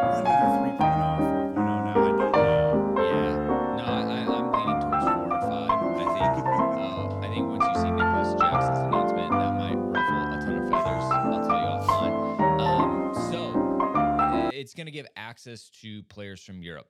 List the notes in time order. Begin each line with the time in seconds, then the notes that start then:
Already playing: C#5 F5
0.02 A#1
0.25 G#5
0.30 F5
0.40 G#3 A#3 C4 C#4
0.79 D#2 G5
0.83 D#5
1.18 G3 C#4 D#4
1.56 G#2
1.95 G#3 A#3 C4 G4 A#4
2.20 G#4 C5
2.34 D#2 A#4 D5
2.72 G#3 A#3 C4 G4
2.96 A4 C5
3.11 D2
3.48 A#3 C4 D4 F#4
3.87 A1
4.26 A#3 C4 D4 F#4
4.53 D#5 C6
4.64 D2 D6
4.68 F5
4.92 G5 E6
5.01 E3 F3 C4 D4
5.07 A5 E6
5.31 F5 D6
5.42 A1
5.69 E5 C6
5.81 E3 F3 C4 D4
6.07 E5 C6
6.20 C2 E5 A#5
6.46 C5 A5
6.52 B5
6.58 E3 A#3 C4 E5 C6
6.96 G1
7.36 E3 A#3 C4
7.60 F5 D6
7.75 F2 A3
8.00 A5 F6
8.13 F3 G3 A3 D4
8.40 G5 E6
8.52 C2 C3 F5 D6
8.90 F3 G3 A3 D4 C6
8.95 F5
9.29 G2 B3 D6
9.33 F5
9.69 F3 G3 B3
9.95 B5 G6
10.07 D2
10.46 F3 G3 B3
10.73 E5 C6
10.85 C2
11.11 G5 E6
11.23 E3 A3 C4 D4
11.49 F5 D6
11.62 G1
11.89 E5 C6
12.00 E3 A3 C4 D4
12.39 D#2 G3 C#5 A#5
12.66 C5 A5
12.77 F3 G3 C4 C#4 D#4 C6
12.82 D#5
13.16 A#1
13.54 F3 G3 C4 C#4 D#4
13.80 D#5 C6
13.94 D2 F5 D6
14.19 G5 E6
14.31 F3 C4 D4 E4